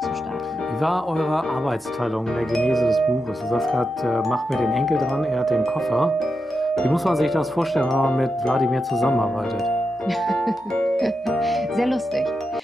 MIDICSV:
0, 0, Header, 1, 3, 480
1, 0, Start_track
1, 0, Tempo, 561798
1, 25, Time_signature, 4, 2, 24, 8
1, 10761, End_track
2, 0, Start_track
2, 0, Title_t, "Vibraphone"
2, 0, Program_c, 0, 11
2, 0, Note_on_c, 0, 79, 81
2, 1436, Note_off_c, 0, 79, 0
2, 2129, Note_on_c, 0, 74, 85
2, 2179, Note_on_c, 0, 75, 109
2, 2188, Note_off_c, 0, 74, 0
2, 2629, Note_off_c, 0, 75, 0
2, 2910, Note_on_c, 0, 77, 79
2, 3091, Note_on_c, 0, 78, 70
2, 3095, Note_off_c, 0, 77, 0
2, 3146, Note_on_c, 0, 79, 85
2, 3149, Note_off_c, 0, 78, 0
2, 3630, Note_on_c, 0, 81, 82
2, 3641, Note_off_c, 0, 79, 0
2, 3865, Note_on_c, 0, 79, 99
2, 3876, Note_off_c, 0, 81, 0
2, 4291, Note_on_c, 0, 77, 63
2, 4299, Note_off_c, 0, 79, 0
2, 4349, Note_off_c, 0, 77, 0
2, 4352, Note_on_c, 0, 75, 88
2, 4824, Note_off_c, 0, 75, 0
2, 4834, Note_on_c, 0, 75, 83
2, 5277, Note_off_c, 0, 75, 0
2, 5311, Note_on_c, 0, 74, 83
2, 5556, Note_off_c, 0, 74, 0
2, 5558, Note_on_c, 0, 75, 84
2, 5794, Note_on_c, 0, 77, 95
2, 5799, Note_off_c, 0, 75, 0
2, 6038, Note_off_c, 0, 77, 0
2, 6040, Note_on_c, 0, 74, 91
2, 6509, Note_on_c, 0, 75, 86
2, 6528, Note_off_c, 0, 74, 0
2, 6590, Note_off_c, 0, 75, 0
2, 6692, Note_on_c, 0, 79, 62
2, 6749, Note_off_c, 0, 79, 0
2, 6757, Note_on_c, 0, 77, 94
2, 7236, Note_on_c, 0, 79, 93
2, 7246, Note_off_c, 0, 77, 0
2, 7600, Note_on_c, 0, 77, 91
2, 7602, Note_off_c, 0, 79, 0
2, 8160, Note_off_c, 0, 77, 0
2, 8198, Note_on_c, 0, 77, 93
2, 8669, Note_on_c, 0, 81, 92
2, 8687, Note_off_c, 0, 77, 0
2, 9003, Note_off_c, 0, 81, 0
2, 9034, Note_on_c, 0, 82, 83
2, 9145, Note_on_c, 0, 73, 85
2, 9154, Note_off_c, 0, 82, 0
2, 9393, Note_on_c, 0, 75, 76
2, 9394, Note_off_c, 0, 73, 0
2, 9626, Note_on_c, 0, 77, 107
2, 9638, Note_off_c, 0, 75, 0
2, 9851, Note_off_c, 0, 77, 0
2, 9866, Note_on_c, 0, 74, 93
2, 10351, Note_on_c, 0, 75, 84
2, 10362, Note_off_c, 0, 74, 0
2, 10598, Note_off_c, 0, 75, 0
2, 10600, Note_on_c, 0, 77, 91
2, 10761, Note_off_c, 0, 77, 0
2, 10761, End_track
3, 0, Start_track
3, 0, Title_t, "Upright piano"
3, 0, Program_c, 1, 0
3, 17, Note_on_c, 1, 63, 78
3, 20, Note_on_c, 1, 67, 69
3, 21, Note_on_c, 1, 39, 69
3, 22, Note_on_c, 1, 51, 62
3, 24, Note_on_c, 1, 70, 74
3, 27, Note_on_c, 1, 74, 84
3, 162, Note_off_c, 1, 63, 0
3, 164, Note_off_c, 1, 67, 0
3, 166, Note_off_c, 1, 70, 0
3, 167, Note_off_c, 1, 74, 0
3, 259, Note_on_c, 1, 63, 70
3, 264, Note_on_c, 1, 70, 60
3, 265, Note_on_c, 1, 67, 61
3, 269, Note_on_c, 1, 74, 75
3, 404, Note_off_c, 1, 63, 0
3, 406, Note_off_c, 1, 70, 0
3, 407, Note_off_c, 1, 67, 0
3, 409, Note_off_c, 1, 74, 0
3, 498, Note_on_c, 1, 63, 84
3, 500, Note_on_c, 1, 67, 71
3, 504, Note_on_c, 1, 70, 75
3, 508, Note_on_c, 1, 74, 87
3, 784, Note_off_c, 1, 63, 0
3, 786, Note_off_c, 1, 67, 0
3, 787, Note_off_c, 1, 70, 0
3, 790, Note_off_c, 1, 74, 0
3, 981, Note_on_c, 1, 63, 82
3, 984, Note_on_c, 1, 67, 78
3, 990, Note_on_c, 1, 70, 74
3, 990, Note_on_c, 1, 74, 95
3, 1125, Note_off_c, 1, 63, 0
3, 1126, Note_off_c, 1, 67, 0
3, 1129, Note_off_c, 1, 70, 0
3, 1129, Note_off_c, 1, 74, 0
3, 1216, Note_on_c, 1, 63, 89
3, 1220, Note_on_c, 1, 67, 84
3, 1224, Note_on_c, 1, 70, 76
3, 1228, Note_on_c, 1, 74, 92
3, 1433, Note_off_c, 1, 63, 0
3, 1435, Note_off_c, 1, 67, 0
3, 1437, Note_off_c, 1, 70, 0
3, 1439, Note_off_c, 1, 74, 0
3, 1465, Note_on_c, 1, 82, 67
3, 1577, Note_on_c, 1, 67, 77
3, 1578, Note_on_c, 1, 63, 79
3, 1581, Note_on_c, 1, 70, 74
3, 1587, Note_on_c, 1, 74, 95
3, 1794, Note_off_c, 1, 63, 0
3, 1794, Note_off_c, 1, 67, 0
3, 1796, Note_off_c, 1, 70, 0
3, 1799, Note_off_c, 1, 74, 0
3, 1911, Note_off_c, 1, 39, 0
3, 1911, Note_off_c, 1, 51, 0
3, 1912, Note_off_c, 1, 82, 0
3, 1933, Note_on_c, 1, 63, 98
3, 1935, Note_on_c, 1, 51, 76
3, 1935, Note_on_c, 1, 67, 82
3, 1937, Note_on_c, 1, 39, 77
3, 1938, Note_on_c, 1, 70, 79
3, 1942, Note_on_c, 1, 75, 96
3, 2152, Note_off_c, 1, 63, 0
3, 2153, Note_off_c, 1, 67, 0
3, 2154, Note_off_c, 1, 70, 0
3, 2157, Note_off_c, 1, 75, 0
3, 2301, Note_on_c, 1, 63, 70
3, 2303, Note_on_c, 1, 67, 69
3, 2306, Note_on_c, 1, 70, 65
3, 2310, Note_on_c, 1, 75, 80
3, 2586, Note_off_c, 1, 63, 0
3, 2588, Note_off_c, 1, 67, 0
3, 2589, Note_off_c, 1, 70, 0
3, 2591, Note_off_c, 1, 75, 0
3, 2784, Note_on_c, 1, 63, 67
3, 2785, Note_on_c, 1, 67, 59
3, 2791, Note_on_c, 1, 70, 66
3, 2795, Note_on_c, 1, 75, 72
3, 2927, Note_off_c, 1, 63, 0
3, 2927, Note_off_c, 1, 67, 0
3, 2931, Note_off_c, 1, 70, 0
3, 2932, Note_off_c, 1, 75, 0
3, 3022, Note_on_c, 1, 63, 73
3, 3025, Note_on_c, 1, 70, 70
3, 3026, Note_on_c, 1, 67, 69
3, 3030, Note_on_c, 1, 75, 81
3, 3237, Note_off_c, 1, 63, 0
3, 3238, Note_off_c, 1, 70, 0
3, 3239, Note_off_c, 1, 67, 0
3, 3240, Note_off_c, 1, 75, 0
3, 3384, Note_on_c, 1, 63, 70
3, 3385, Note_on_c, 1, 67, 67
3, 3391, Note_on_c, 1, 70, 65
3, 3394, Note_on_c, 1, 75, 76
3, 3668, Note_off_c, 1, 63, 0
3, 3669, Note_off_c, 1, 67, 0
3, 3671, Note_off_c, 1, 70, 0
3, 3673, Note_off_c, 1, 75, 0
3, 3827, Note_off_c, 1, 51, 0
3, 3828, Note_off_c, 1, 39, 0
3, 3864, Note_on_c, 1, 63, 81
3, 3869, Note_on_c, 1, 67, 67
3, 3870, Note_on_c, 1, 48, 67
3, 3871, Note_on_c, 1, 36, 67
3, 3872, Note_on_c, 1, 72, 77
3, 3875, Note_on_c, 1, 75, 93
3, 4077, Note_off_c, 1, 63, 0
3, 4080, Note_off_c, 1, 67, 0
3, 4081, Note_off_c, 1, 72, 0
3, 4083, Note_off_c, 1, 75, 0
3, 4228, Note_on_c, 1, 63, 82
3, 4230, Note_on_c, 1, 67, 74
3, 4231, Note_on_c, 1, 72, 69
3, 4237, Note_on_c, 1, 75, 85
3, 4510, Note_off_c, 1, 63, 0
3, 4511, Note_off_c, 1, 67, 0
3, 4512, Note_off_c, 1, 72, 0
3, 4514, Note_off_c, 1, 75, 0
3, 4699, Note_on_c, 1, 63, 77
3, 4705, Note_on_c, 1, 67, 60
3, 4708, Note_on_c, 1, 72, 67
3, 4709, Note_on_c, 1, 75, 80
3, 4844, Note_off_c, 1, 63, 0
3, 4847, Note_off_c, 1, 67, 0
3, 4849, Note_off_c, 1, 72, 0
3, 4849, Note_off_c, 1, 75, 0
3, 4938, Note_on_c, 1, 63, 74
3, 4940, Note_on_c, 1, 67, 69
3, 4944, Note_on_c, 1, 72, 72
3, 4949, Note_on_c, 1, 75, 81
3, 5154, Note_off_c, 1, 63, 0
3, 5155, Note_off_c, 1, 67, 0
3, 5157, Note_off_c, 1, 72, 0
3, 5160, Note_off_c, 1, 75, 0
3, 5297, Note_on_c, 1, 63, 74
3, 5300, Note_on_c, 1, 67, 70
3, 5305, Note_on_c, 1, 72, 67
3, 5308, Note_on_c, 1, 75, 81
3, 5584, Note_off_c, 1, 63, 0
3, 5586, Note_off_c, 1, 67, 0
3, 5588, Note_off_c, 1, 72, 0
3, 5590, Note_off_c, 1, 75, 0
3, 5754, Note_off_c, 1, 48, 0
3, 5755, Note_off_c, 1, 36, 0
3, 5779, Note_on_c, 1, 65, 79
3, 5784, Note_on_c, 1, 48, 68
3, 5784, Note_on_c, 1, 69, 70
3, 5787, Note_on_c, 1, 36, 66
3, 5787, Note_on_c, 1, 72, 76
3, 5792, Note_on_c, 1, 77, 92
3, 5995, Note_off_c, 1, 65, 0
3, 5997, Note_off_c, 1, 69, 0
3, 5999, Note_off_c, 1, 72, 0
3, 6001, Note_off_c, 1, 77, 0
3, 6134, Note_on_c, 1, 65, 78
3, 6139, Note_on_c, 1, 69, 70
3, 6143, Note_on_c, 1, 72, 71
3, 6145, Note_on_c, 1, 77, 83
3, 6423, Note_off_c, 1, 65, 0
3, 6425, Note_off_c, 1, 69, 0
3, 6427, Note_off_c, 1, 72, 0
3, 6428, Note_off_c, 1, 77, 0
3, 6619, Note_on_c, 1, 65, 73
3, 6623, Note_on_c, 1, 69, 67
3, 6626, Note_on_c, 1, 72, 64
3, 6629, Note_on_c, 1, 77, 85
3, 6764, Note_off_c, 1, 65, 0
3, 6766, Note_off_c, 1, 69, 0
3, 6768, Note_off_c, 1, 72, 0
3, 6769, Note_off_c, 1, 77, 0
3, 6861, Note_on_c, 1, 65, 75
3, 6864, Note_on_c, 1, 69, 65
3, 6868, Note_on_c, 1, 72, 69
3, 6871, Note_on_c, 1, 77, 84
3, 7076, Note_off_c, 1, 65, 0
3, 7077, Note_off_c, 1, 69, 0
3, 7079, Note_off_c, 1, 72, 0
3, 7081, Note_off_c, 1, 77, 0
3, 7217, Note_on_c, 1, 65, 70
3, 7218, Note_on_c, 1, 69, 71
3, 7222, Note_on_c, 1, 72, 67
3, 7226, Note_on_c, 1, 77, 79
3, 7504, Note_off_c, 1, 65, 0
3, 7505, Note_off_c, 1, 69, 0
3, 7507, Note_off_c, 1, 72, 0
3, 7509, Note_off_c, 1, 77, 0
3, 7672, Note_off_c, 1, 48, 0
3, 7673, Note_off_c, 1, 36, 0
3, 7705, Note_on_c, 1, 65, 72
3, 7705, Note_on_c, 1, 70, 69
3, 7708, Note_on_c, 1, 34, 72
3, 7708, Note_on_c, 1, 46, 67
3, 7708, Note_on_c, 1, 73, 72
3, 7712, Note_on_c, 1, 77, 81
3, 7918, Note_off_c, 1, 65, 0
3, 7918, Note_off_c, 1, 70, 0
3, 7919, Note_off_c, 1, 73, 0
3, 7921, Note_off_c, 1, 77, 0
3, 8059, Note_on_c, 1, 65, 75
3, 8060, Note_on_c, 1, 70, 74
3, 8063, Note_on_c, 1, 73, 66
3, 8070, Note_on_c, 1, 77, 86
3, 8345, Note_off_c, 1, 65, 0
3, 8346, Note_off_c, 1, 70, 0
3, 8347, Note_off_c, 1, 73, 0
3, 8351, Note_off_c, 1, 77, 0
3, 8540, Note_on_c, 1, 65, 67
3, 8541, Note_on_c, 1, 70, 64
3, 8549, Note_on_c, 1, 73, 65
3, 8549, Note_on_c, 1, 77, 76
3, 8685, Note_off_c, 1, 65, 0
3, 8686, Note_off_c, 1, 70, 0
3, 8689, Note_off_c, 1, 73, 0
3, 8689, Note_off_c, 1, 77, 0
3, 8776, Note_on_c, 1, 65, 78
3, 8777, Note_on_c, 1, 70, 67
3, 8783, Note_on_c, 1, 73, 64
3, 8785, Note_on_c, 1, 77, 82
3, 8993, Note_off_c, 1, 65, 0
3, 8994, Note_off_c, 1, 70, 0
3, 8997, Note_off_c, 1, 73, 0
3, 8998, Note_off_c, 1, 77, 0
3, 9135, Note_on_c, 1, 65, 69
3, 9139, Note_on_c, 1, 70, 70
3, 9142, Note_on_c, 1, 73, 63
3, 9145, Note_on_c, 1, 77, 79
3, 9424, Note_off_c, 1, 65, 0
3, 9426, Note_off_c, 1, 70, 0
3, 9428, Note_off_c, 1, 73, 0
3, 9429, Note_off_c, 1, 77, 0
3, 9594, Note_off_c, 1, 34, 0
3, 9594, Note_off_c, 1, 46, 0
3, 9615, Note_on_c, 1, 63, 80
3, 9619, Note_on_c, 1, 67, 74
3, 9622, Note_on_c, 1, 70, 68
3, 9623, Note_on_c, 1, 39, 68
3, 9623, Note_on_c, 1, 51, 66
3, 9626, Note_on_c, 1, 75, 82
3, 9834, Note_off_c, 1, 63, 0
3, 9835, Note_off_c, 1, 67, 0
3, 9837, Note_off_c, 1, 70, 0
3, 9839, Note_off_c, 1, 75, 0
3, 9984, Note_on_c, 1, 63, 70
3, 9989, Note_on_c, 1, 67, 69
3, 9989, Note_on_c, 1, 70, 70
3, 9996, Note_on_c, 1, 79, 89
3, 10269, Note_off_c, 1, 63, 0
3, 10271, Note_off_c, 1, 67, 0
3, 10272, Note_off_c, 1, 70, 0
3, 10275, Note_off_c, 1, 79, 0
3, 10466, Note_on_c, 1, 63, 71
3, 10468, Note_on_c, 1, 67, 68
3, 10470, Note_on_c, 1, 70, 61
3, 10475, Note_on_c, 1, 75, 78
3, 10609, Note_off_c, 1, 63, 0
3, 10610, Note_off_c, 1, 67, 0
3, 10611, Note_off_c, 1, 70, 0
3, 10613, Note_off_c, 1, 75, 0
3, 10701, Note_on_c, 1, 63, 72
3, 10703, Note_on_c, 1, 67, 69
3, 10706, Note_on_c, 1, 70, 68
3, 10708, Note_on_c, 1, 75, 75
3, 10761, Note_off_c, 1, 39, 0
3, 10761, Note_off_c, 1, 51, 0
3, 10761, Note_off_c, 1, 63, 0
3, 10761, Note_off_c, 1, 67, 0
3, 10761, Note_off_c, 1, 70, 0
3, 10761, Note_off_c, 1, 75, 0
3, 10761, End_track
0, 0, End_of_file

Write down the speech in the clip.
zu starten. Wie war eure Arbeitsteilung in der Genese des Buches? Du sagst gerade, äh, mach mir den Enkel dran, er hat den Koffer. Wie muss man sich das vorstellen, wenn man mit Wladimir zusammenarbeitet? Sehr lustig.